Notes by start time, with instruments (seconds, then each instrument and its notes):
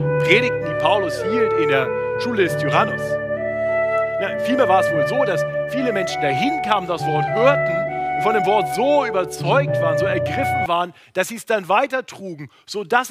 Already playing: harp E4 B4 E5, flute B4
0.00 harp D2
0.30 harp A2
0.61 harp F#4, flute D5
0.92 harp E5
1.21 flute A4, harp A4
1.51 harp F#4
1.80 harp A3, flute B4
2.14 harp A2
2.44 harp D2, flute D5
2.75 harp A3
3.07 harp F#4
3.37 harp E5, flute E5
3.68 harp A4
3.97 harp F#4
4.26 harp A3, flute D5
4.56 harp A2
4.87 harp D2
5.18 harp D3
5.49 harp F#4
5.79 harp D5, flute E5
6.09 harp B4, flute F#5
6.40 harp A4
6.69 harp F#4
6.99 harp D3, flute G5
7.28 harp D2, flute E5
7.60 harp B3
7.88 harp F#4, flute F#5
8.20 harp D5
8.51 harp B4
8.80 harp A4
9.10 harp F#4
9.39 harp D3
9.66 harp B1, flute D5
9.98 harp F#2
10.27 harp F#4, flute F#5
10.56 harp C#5